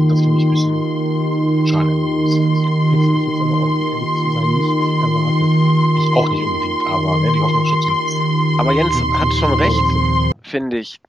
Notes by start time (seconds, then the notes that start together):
Already playing: D#3 A#3 F4 G4 C6
8.46 D#2
8.62 A#2
8.99 F3
9.32 C5
9.48 C4